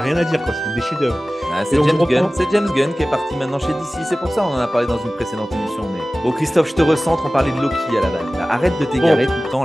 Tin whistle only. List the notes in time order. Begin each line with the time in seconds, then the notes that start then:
0.04 D6
0.14 F#6
0.39 F#6
0.46 G6
0.79 E6
1.10 D6
1.41 C6
1.59 B5
1.73 C6
2.04 D6
2.35 C6
2.53 E6
2.67 C6
2.84 B5
2.99 A5
3.29 B5
3.62 D6
3.79 D6
3.94 F#6
4.12 E6
4.25 B5
4.58 D6
4.88 B5
5.05 D6
5.18 B5
5.51 A5
5.68 C6
5.83 B5
6.14 A5
6.78 G5
6.94 B5
7.09 C6
7.40 D6
7.59 E6
7.72 E6
7.89 C6
8.04 B5
8.20 D6
8.35 D6
8.56 B5 C6
8.66 B5
8.90 A5
8.97 G5
9.29 G5
9.46 B5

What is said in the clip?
rien à dire. quoi. C'était des chefs-d'œuvre. Ah, c'est James reprends- Gunn. C'est James Gunn qui est parti maintenant chez DC. C'est pour ça on en a parlé dans une précédente émission. Mais bon, Christophe, je te recentre. On parlait de Loki à la base. Là, arrête de t'égarer tout le temps